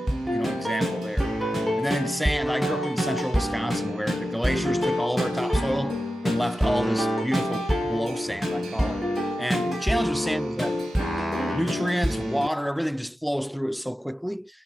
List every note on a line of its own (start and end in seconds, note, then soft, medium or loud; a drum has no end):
0.07 0.62 C3 medium
0.07 kick medium
0.07 ride soft
0.27 0.45 F4 medium
0.44 0.65 A#3 medium
0.44 0.65 C4 medium
0.44 0.65 E4 soft
0.44 0.66 G4 medium
0.44 snare medium
0.44 ride soft
0.65 0.81 A#4 loud
0.80 1.01 A#3 medium
0.80 1.01 C4 medium
0.80 1.01 E4 medium
0.80 1.02 G4 medium
0.80 1.19 A4 medium
0.80 snare medium
0.80 ride soft
1.01 ride soft
1.17 1.87 A2 loud
1.17 1.71 C#4 medium
1.17 1.44 G4 medium
1.17 kick medium
1.17 ride medium
1.41 1.66 B4 medium
1.53 1.73 A3 medium
1.53 1.73 C#4 medium
1.53 1.73 E4 medium
1.53 1.74 G4 medium
1.53 snare medium
1.53 ride soft
1.67 1.89 A4 medium
1.89 2.09 A3 medium
1.89 2.09 C#4 medium
1.89 2.10 E4 medium
1.89 2.10 G4 medium
1.89 2.24 G4 medium
1.89 snare medium
1.89 ride soft
2.25 2.96 D3 loud
2.25 kick medium
2.25 ride soft
2.46 2.62 D4 medium
2.62 2.82 A3 medium
2.62 2.82 D4 medium
2.62 2.83 F#4 medium
2.62 2.82 F#4 medium
2.62 2.82 A4 medium
2.62 snare medium
2.62 ride soft
2.83 2.98 A4 medium
2.96 3.17 A3 medium
2.96 3.18 D4 medium
2.96 3.18 F#4 medium
2.96 3.18 A4 medium
2.96 snare medium
2.96 ride soft
3.17 3.35 A4 medium
3.17 ride soft
3.34 4.06 G2 loud
3.34 4.24 A#3 medium
3.34 4.24 G4 medium
3.34 kick medium
3.34 ride soft
3.69 3.90 A#3 medium
3.69 3.90 D4 soft
3.69 3.90 G4 medium
3.69 3.91 A4 medium
3.69 snare medium
3.69 ride soft
4.06 4.27 A#3 medium
4.06 4.28 D4 medium
4.06 4.28 G4 medium
4.06 4.28 A4 medium
4.06 snare medium
4.06 ride soft
4.44 4.98 D2 medium
4.44 4.98 F3 medium
4.44 4.65 D4 medium
4.44 kick medium
4.44 ride soft
4.65 4.82 F4 medium
4.79 5.00 C4 medium
4.79 5.00 D4 soft
4.79 5.01 F4 medium
4.79 5.01 A4 medium
4.79 5.19 A4 loud
4.79 ride medium
5.16 5.36 C4 medium
5.16 5.37 D4 medium
5.16 5.37 F4 medium
5.16 5.39 G4 medium
5.16 5.37 A4 medium
5.16 snare medium
5.16 ride soft
5.37 5.48 F4 loud
5.37 ride soft
5.50 6.23 G2 medium
5.50 5.55 A4 medium
5.50 kick medium
5.50 ride medium
5.55 6.23 A#3 medium
5.55 6.22 G4 medium
5.89 6.09 A#3 medium
5.89 6.09 D4 medium
5.89 6.09 G4 medium
5.89 6.10 A#4 medium
5.89 ride soft
6.24 6.44 A#3 medium
6.24 6.45 D4 medium
6.24 6.45 G4 medium
6.24 6.45 A#4 medium
6.24 snare medium
6.24 ride soft
6.44 ride medium
6.60 7.31 A2 loud
6.60 7.13 G3 medium
6.60 6.83 D4 loud
6.60 kick medium
6.60 ride soft
6.83 6.98 E4 medium
6.96 7.16 A3 medium
6.96 7.17 D4 medium
6.96 7.17 E4 medium
6.96 7.17 G4 medium
6.96 7.18 G4 loud
6.96 ride soft
7.18 7.31 A4 loud
7.32 7.52 A3 medium
7.32 7.52 D4 medium
7.32 7.53 E4 medium
7.32 7.51 G4 medium
7.32 7.53 G4 medium
7.32 snare medium
7.32 ride soft
7.52 7.69 G4 loud
7.52 ride medium
7.68 8.05 D3 loud
7.68 8.22 F4 medium
7.68 8.03 A4 loud
7.68 kick medium
7.68 ride soft
8.04 8.25 A3 soft
8.04 8.25 D4 medium
8.04 8.25 F4 medium
8.04 8.26 A4 medium
8.04 ride medium
8.25 8.40 E2 medium
8.41 8.60 F2 medium
8.41 8.62 A3 medium
8.41 8.62 D4 medium
8.41 8.62 F4 medium
8.41 8.63 A4 medium
8.41 snare medium
8.41 ride medium
8.62 8.77 G2 medium
8.62 ride medium
8.79 9.33 G2 loud
8.79 9.31 A#3 medium
8.79 9.01 D4 medium
8.79 kick medium
8.79 ride soft
9.02 9.17 F4 medium
9.15 9.35 A#3 medium
9.15 9.35 D4 medium
9.15 9.35 G4 soft
9.15 9.53 G4 medium
9.15 9.36 A4 medium
9.15 ride soft
9.50 9.71 A#3 medium
9.50 9.71 D4 medium
9.50 9.71 F4 loud
9.50 9.72 G4 medium
9.50 9.72 A4 medium
9.50 snare medium
9.50 ride soft
9.71 9.90 G4 loud
9.71 ride soft
9.87 10.57 D2 loud
9.87 10.57 F4 medium
9.87 10.61 A4 loud
9.87 kick medium
9.87 ride soft
10.23 10.43 C4 medium
10.23 10.43 D4 medium
10.23 10.43 F4 medium
10.23 10.44 A4 medium
10.23 ride soft
10.59 10.79 C4 medium
10.59 10.79 D4 medium
10.59 10.80 F4 medium
10.59 10.80 A4 medium
10.59 snare medium
10.59 ride medium
10.79 ride soft
10.94 11.65 E2 loud
10.94 11.47 G3 medium
10.94 kick medium
10.94 ride medium
10.99 11.18 D4 loud
11.18 11.33 E4 loud
11.30 11.51 A#3 medium
11.30 11.51 D4 medium
11.30 11.40 D4 medium
11.30 11.51 E4 medium
11.30 11.52 G4 medium
11.30 ride soft
11.39 11.47 C4 medium
11.48 12.47 G3 medium
11.48 12.47 D4 medium
11.67 11.87 A#3 medium
11.67 11.88 D4 medium
11.67 11.88 E4 medium
11.67 11.88 G4 medium
11.67 snare medium
11.67 ride medium
11.87 ride medium
12.03 12.47 A2 loud
12.03 kick medium
12.03 ride medium
12.39 12.47 A3 medium
12.39 12.47 D4 medium
12.39 12.47 F4 medium
12.39 12.47 A4 medium
12.39 ride soft